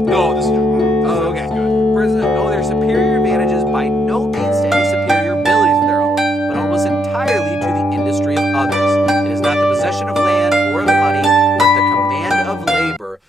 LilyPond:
<<
  \new Staff \with { instrumentName = "Mandolin" } { \time 12/8 \key g \lydian \tempo 4. = 55 r1. | r8 f''8 g''8 a''4 g''4. gis''4 r8 g''8 | d''8 g''8 d''4 d''8 f''8 g''8 a''8 b''4 g''8 f''8 | }
  \new Staff \with { instrumentName = "Steel-string acoustic guitar" } { \time 12/8 \key g \lydian << { <a fis'>8 a8 fis'4 a4 fis'8 a8 fis'4 a4 | d'8 d'8 d'4 d'4 d'8 d'8 d'4 d'4 | g'8 d'8 g'4 d'4 g'8 d'8 g'2 | } \\ { d,4. d,4. d,4. d,4. | g,4. g,4. g,4. g,4. | g,4. g,4. g,4. g,8 fis,8 e,8 | } >> }
>>